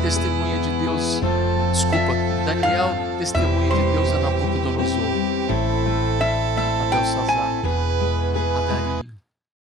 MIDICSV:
0, 0, Header, 1, 6, 480
1, 0, Start_track
1, 0, Tempo, 712589
1, 820, Time_signature, 3, 2, 24, 8
1, 6072, End_track
2, 0, Start_track
2, 0, Title_t, "Resonator guitar played with a steel bar"
2, 0, Program_c, 0, 25
2, 1296, Note_on_c, 0, 76, 108
2, 1752, Note_off_c, 0, 76, 0
2, 1772, Note_on_c, 0, 77, 110
2, 2251, Note_off_c, 0, 77, 0
2, 2254, Note_on_c, 0, 76, 93
2, 2496, Note_on_c, 0, 72, 73
2, 2505, Note_off_c, 0, 76, 0
2, 3432, Note_off_c, 0, 72, 0
2, 4180, Note_on_c, 0, 76, 88
2, 4420, Note_off_c, 0, 76, 0
2, 4428, Note_on_c, 0, 76, 80
2, 4658, Note_off_c, 0, 76, 0
2, 4660, Note_on_c, 0, 79, 109
2, 4904, Note_off_c, 0, 79, 0
2, 4907, Note_on_c, 0, 80, 98
2, 5837, Note_off_c, 0, 80, 0
2, 6072, End_track
3, 0, Start_track
3, 0, Title_t, "Fiddle"
3, 0, Program_c, 1, 110
3, 0, Note_on_c, 1, 64, 98
3, 823, Note_off_c, 1, 64, 0
3, 827, Note_on_c, 1, 69, 96
3, 2262, Note_on_c, 1, 67, 97
3, 2272, Note_off_c, 1, 69, 0
3, 3219, Note_off_c, 1, 67, 0
3, 3223, Note_on_c, 1, 67, 96
3, 3698, Note_on_c, 1, 69, 107
3, 3708, Note_off_c, 1, 67, 0
3, 5145, Note_on_c, 1, 71, 100
3, 5155, Note_off_c, 1, 69, 0
3, 5614, Note_off_c, 1, 71, 0
3, 5618, Note_on_c, 1, 71, 86
3, 6072, Note_off_c, 1, 71, 0
3, 6072, End_track
4, 0, Start_track
4, 0, Title_t, "Harmonium"
4, 0, Program_c, 2, 20
4, 0, Note_on_c, 2, 52, 76
4, 0, Note_on_c, 2, 59, 65
4, 0, Note_on_c, 2, 68, 85
4, 793, Note_off_c, 2, 68, 0
4, 794, Note_off_c, 2, 52, 0
4, 795, Note_off_c, 2, 59, 0
4, 816, Note_on_c, 2, 69, 83
4, 819, Note_on_c, 2, 53, 69
4, 824, Note_on_c, 2, 60, 58
4, 2245, Note_off_c, 2, 69, 0
4, 2246, Note_off_c, 2, 53, 0
4, 2267, Note_on_c, 2, 52, 81
4, 2271, Note_on_c, 2, 67, 75
4, 3690, Note_off_c, 2, 52, 0
4, 3692, Note_off_c, 2, 67, 0
4, 3692, Note_on_c, 2, 57, 66
4, 3695, Note_on_c, 2, 64, 81
4, 5116, Note_off_c, 2, 60, 0
4, 5122, Note_off_c, 2, 57, 0
4, 5123, Note_off_c, 2, 64, 0
4, 5139, Note_on_c, 2, 59, 63
4, 5140, Note_on_c, 2, 52, 74
4, 5140, Note_on_c, 2, 68, 76
4, 6072, Note_off_c, 2, 52, 0
4, 6072, Note_off_c, 2, 59, 0
4, 6072, Note_off_c, 2, 68, 0
4, 6072, End_track
5, 0, Start_track
5, 0, Title_t, "Steel-string acoustic guitar"
5, 0, Program_c, 3, 25
5, 0, Note_on_c, 3, 40, 91
5, 0, Note_on_c, 3, 52, 75
5, 0, Note_on_c, 3, 56, 69
5, 0, Note_on_c, 3, 59, 55
5, 110, Note_on_c, 3, 68, 62
5, 342, Note_off_c, 3, 59, 0
5, 350, Note_on_c, 3, 59, 59
5, 576, Note_off_c, 3, 68, 0
5, 584, Note_on_c, 3, 68, 61
5, 791, Note_off_c, 3, 52, 0
5, 793, Note_off_c, 3, 68, 0
5, 797, Note_off_c, 3, 56, 0
5, 817, Note_off_c, 3, 40, 0
5, 820, Note_on_c, 3, 41, 79
5, 824, Note_on_c, 3, 53, 62
5, 825, Note_off_c, 3, 59, 0
5, 829, Note_on_c, 3, 57, 70
5, 835, Note_on_c, 3, 60, 62
5, 840, Note_on_c, 3, 65, 77
5, 1063, Note_off_c, 3, 57, 0
5, 1071, Note_on_c, 3, 57, 57
5, 1297, Note_off_c, 3, 65, 0
5, 1305, Note_on_c, 3, 65, 73
5, 1539, Note_off_c, 3, 57, 0
5, 1548, Note_on_c, 3, 57, 55
5, 1776, Note_off_c, 3, 41, 0
5, 1778, Note_on_c, 3, 43, 58
5, 2017, Note_off_c, 3, 43, 0
5, 2020, Note_on_c, 3, 41, 66
5, 2234, Note_off_c, 3, 53, 0
5, 2234, Note_off_c, 3, 65, 0
5, 2236, Note_off_c, 3, 57, 0
5, 2258, Note_off_c, 3, 41, 0
5, 2261, Note_on_c, 3, 40, 80
5, 2268, Note_on_c, 3, 64, 74
5, 2503, Note_on_c, 3, 55, 58
5, 2748, Note_off_c, 3, 64, 0
5, 2750, Note_on_c, 3, 64, 68
5, 2973, Note_off_c, 3, 55, 0
5, 2981, Note_on_c, 3, 55, 56
5, 3193, Note_off_c, 3, 60, 0
5, 3224, Note_on_c, 3, 60, 58
5, 3459, Note_off_c, 3, 55, 0
5, 3467, Note_on_c, 3, 55, 62
5, 3674, Note_off_c, 3, 60, 0
5, 3696, Note_off_c, 3, 64, 0
5, 3696, Note_on_c, 3, 45, 87
5, 3699, Note_on_c, 3, 64, 79
5, 3701, Note_off_c, 3, 40, 0
5, 3704, Note_off_c, 3, 55, 0
5, 3946, Note_on_c, 3, 57, 72
5, 4181, Note_off_c, 3, 64, 0
5, 4183, Note_on_c, 3, 64, 66
5, 4420, Note_off_c, 3, 57, 0
5, 4428, Note_on_c, 3, 57, 55
5, 4662, Note_on_c, 3, 60, 50
5, 4899, Note_off_c, 3, 57, 0
5, 4907, Note_on_c, 3, 57, 58
5, 5112, Note_off_c, 3, 60, 0
5, 5115, Note_off_c, 3, 57, 0
5, 5138, Note_off_c, 3, 45, 0
5, 5142, Note_off_c, 3, 64, 0
5, 5149, Note_on_c, 3, 40, 81
5, 5154, Note_on_c, 3, 68, 81
5, 5391, Note_on_c, 3, 56, 66
5, 5621, Note_off_c, 3, 68, 0
5, 5629, Note_on_c, 3, 68, 69
5, 5856, Note_off_c, 3, 56, 0
5, 5864, Note_on_c, 3, 56, 54
5, 6072, Note_off_c, 3, 40, 0
5, 6072, Note_off_c, 3, 56, 0
5, 6072, Note_off_c, 3, 68, 0
5, 6072, End_track
6, 0, Start_track
6, 0, Title_t, "Fingered electric bass"
6, 0, Program_c, 4, 33
6, 0, Note_on_c, 4, 28, 84
6, 795, Note_off_c, 4, 28, 0
6, 823, Note_on_c, 4, 29, 72
6, 2236, Note_off_c, 4, 29, 0
6, 2257, Note_on_c, 4, 28, 71
6, 3672, Note_off_c, 4, 28, 0
6, 3700, Note_on_c, 4, 33, 76
6, 5113, Note_off_c, 4, 33, 0
6, 5140, Note_on_c, 4, 28, 67
6, 6072, Note_off_c, 4, 28, 0
6, 6072, End_track
0, 0, End_of_file